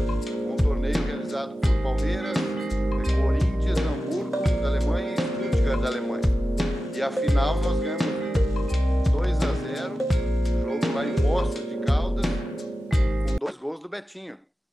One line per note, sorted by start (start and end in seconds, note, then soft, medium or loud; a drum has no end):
0.00 0.19 G#1 medium
0.00 3.01 G#3 medium
0.00 1.61 A#3 medium
0.00 1.66 A#3 medium
0.00 1.61 D4 medium
0.00 1.66 F4 medium
0.00 0.90 G#4 medium
0.00 1.66 G#4 medium
0.00 1.66 C5 medium
0.00 1.66 D5 medium
0.09 high woodblock medium
0.22 maracas medium
0.26 closed hi-hat medium
0.57 1.08 F1 loud
0.57 kick medium
0.57 shaker soft
0.57 maracas medium
0.93 snare loud
0.93 closed hi-hat medium
0.93 maracas medium
1.29 maracas medium
1.29 shaker soft
1.63 2.13 G#1 loud
1.63 1.98 G#3 loud
1.63 3.04 C4 medium
1.63 1.99 D#4 medium
1.63 3.04 G4 medium
1.63 1.99 G4 medium
1.63 2.00 A#4 medium
1.63 kick loud
1.63 closed hi-hat medium
1.63 maracas medium
1.67 2.00 C5 loud
1.98 closed hi-hat soft
1.98 shaker soft
1.98 maracas soft
2.21 2.41 G#3 medium
2.21 2.42 D#4 medium
2.21 2.42 G4 medium
2.21 2.43 A#4 medium
2.26 2.43 C5 medium
2.34 snare loud
2.34 maracas medium
2.38 closed hi-hat medium
2.56 3.05 G#3 medium
2.56 3.06 D#4 medium
2.56 3.04 G4 medium
2.56 3.05 A#4 medium
2.61 3.07 C5 loud
2.70 3.01 G1 medium
2.70 shaker soft
2.70 maracas soft
2.92 high woodblock medium
3.04 3.36 C2 loud
3.04 4.45 C3 medium
3.04 4.44 G3 medium
3.04 7.24 A#3 medium
3.04 4.19 C4 loud
3.04 7.24 C4 medium
3.04 4.45 D#4 medium
3.04 4.20 G4 medium
3.04 4.20 A#4 medium
3.04 4.21 D5 medium
3.04 maracas medium
3.08 4.21 D#5 loud
3.08 closed hi-hat medium
3.40 3.90 A#1 medium
3.40 kick medium
3.40 shaker soft
3.40 maracas soft
3.75 4.35 A#4 medium
3.75 snare loud
3.75 closed hi-hat medium
3.75 maracas medium
4.11 maracas soft
4.11 shaker soft
4.33 5.20 D5 loud
4.44 4.96 A#1 medium
4.44 8.65 G#3 medium
4.44 4.80 A#3 medium
4.44 4.80 F4 medium
4.44 4.81 G#4 medium
4.44 4.81 C5 medium
4.44 kick loud
4.44 maracas medium
4.48 4.82 D5 medium
4.48 closed hi-hat medium
4.81 closed hi-hat soft
4.81 maracas soft
4.81 shaker soft
5.03 5.23 A#3 medium
5.03 5.24 F4 medium
5.03 5.24 G#4 medium
5.03 5.25 C5 medium
5.08 5.26 D5 medium
5.16 5.54 C5 medium
5.16 snare loud
5.16 maracas medium
5.21 closed hi-hat medium
5.39 6.28 A#3 medium
5.39 6.28 F4 medium
5.39 6.29 G#4 medium
5.39 6.29 C5 medium
5.44 6.30 D5 medium
5.52 5.83 G#1 medium
5.52 6.62 A#4 loud
5.52 kick medium
5.52 maracas soft
5.52 shaker medium
5.74 high woodblock medium
5.87 maracas medium
5.92 closed hi-hat medium
6.22 6.73 F1 medium
6.22 kick medium
6.22 shaker soft
6.22 maracas medium
6.58 7.17 G#4 medium
6.58 snare loud
6.58 closed hi-hat medium
6.58 maracas medium
6.93 maracas medium
6.93 shaker soft
7.17 7.64 C5 loud
7.28 7.78 G#1 loud
7.28 7.63 G#3 medium
7.28 8.68 C4 medium
7.28 7.64 D#4 medium
7.28 8.68 G4 loud
7.28 7.64 G4 medium
7.28 7.65 A#4 medium
7.28 kick loud
7.28 closed hi-hat medium
7.28 maracas medium
7.33 7.65 C5 medium
7.63 8.37 C5 medium
7.63 closed hi-hat soft
7.63 maracas soft
7.63 shaker soft
7.82 8.04 G#3 medium
7.82 8.04 D#4 medium
7.82 8.05 G4 medium
7.82 8.06 A#4 medium
7.87 8.06 C5 medium
7.99 snare loud
7.99 maracas medium
8.03 closed hi-hat medium
8.21 8.70 G#3 medium
8.21 8.70 D#4 medium
8.21 8.71 G4 medium
8.21 8.69 A#4 medium
8.25 8.71 D5 medium
8.34 8.66 G1 medium
8.34 9.37 A#4 loud
8.34 kick medium
8.34 maracas soft
8.34 shaker medium
8.56 high woodblock medium
8.69 9.01 C2 loud
8.69 10.10 C3 medium
8.69 10.09 D#3 medium
8.69 12.89 A#3 medium
8.69 9.84 C4 medium
8.69 12.89 C4 medium
8.69 10.10 D#4 medium
8.69 9.85 A#4 medium
8.69 9.85 D5 medium
8.69 9.84 G5 medium
8.69 maracas medium
8.73 9.86 D#5 medium
8.73 closed hi-hat medium
9.05 9.55 A#1 medium
9.05 kick medium
9.05 shaker soft
9.05 maracas soft
9.40 10.00 G#4 medium
9.40 snare loud
9.40 closed hi-hat medium
9.40 maracas medium
9.76 closed hi-hat soft
9.76 maracas soft
9.76 shaker soft
10.00 10.85 C5 loud
10.10 10.60 A#1 loud
10.10 13.38 G#3 medium
10.10 10.46 A#3 medium
10.10 10.47 F4 medium
10.10 10.47 G#4 medium
10.10 kick loud
10.10 closed hi-hat medium
10.10 maracas medium
10.15 10.48 C5 medium
10.15 10.48 D5 medium
10.45 closed hi-hat soft
10.45 maracas soft
10.45 shaker soft
10.68 10.88 A#3 medium
10.68 10.89 F4 medium
10.68 10.89 G#4 medium
10.68 10.90 C5 medium
10.72 10.90 D5 medium
10.81 10.97 A#4 medium
10.81 snare loud
10.81 maracas medium
10.85 closed hi-hat medium
11.04 11.92 A#3 medium
11.04 11.93 F4 medium
11.04 11.93 G#4 medium
11.04 11.94 C5 medium
11.08 11.11 C#5 medium
11.13 11.17 G4 medium
11.13 11.97 D5 medium
11.17 11.48 G#1 medium
11.17 12.20 G#4 medium
11.17 kick medium
11.17 shaker soft
11.17 maracas soft
11.39 high woodblock medium
11.52 maracas medium
11.56 closed hi-hat medium
11.87 12.37 F1 medium
11.87 kick medium
11.87 shaker soft
11.87 maracas soft
12.23 snare loud
12.23 closed hi-hat medium
12.23 maracas medium
12.58 maracas medium
12.58 shaker soft
12.91 13.38 G#1 loud
12.91 13.27 G#3 loud
12.91 13.38 C4 medium
12.91 13.27 D#4 medium
12.91 13.28 G4 medium
12.91 13.38 G4 medium
12.91 13.28 A#4 medium
12.91 kick loud
12.91 closed hi-hat medium
12.91 maracas medium
12.96 13.29 C5 loud
13.28 closed hi-hat soft
13.28 maracas soft
13.28 shaker soft